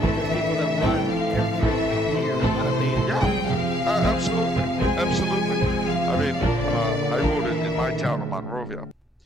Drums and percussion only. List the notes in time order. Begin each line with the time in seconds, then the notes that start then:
0.03 taiko
0.83 taiko
1.62 taiko
2.43 taiko
3.22 taiko
4.02 taiko
4.82 taiko
5.61 taiko
6.41 taiko
7.22 taiko